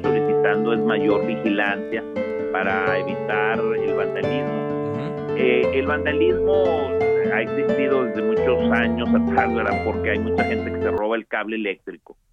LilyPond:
\new Staff \with { instrumentName = "Nylon-string guitar" } { \time 4/4 \key d \minor \tempo 4 = 87 << { a'4. c''8 d''4 c''8. bes'16 | cis''4. e''8 d''4. a'8 | c''4. e''8 f''4 d''4 | e''4. g''8 f''4 f''4 | } \\ { \tuplet 3/2 { d8 a8 d'8 a8 d'8 a8 d'8 a8 d'8 a8 d'8 a8 } | \tuplet 3/2 { cis8 a8 a'8 a8 g'8 a'8 d8 a8 d'8 a8 d'8 a8 } | \tuplet 3/2 { f,8 a8 a'8 a8 f'8 a'8 c8 a8 a'8 a8 f'8 a'8 } | \tuplet 3/2 { e,8 bes8 bes'8 bes8 g'8 bes'8 f,8 a8 a'8 a8 f'8 a'8 } | } >> }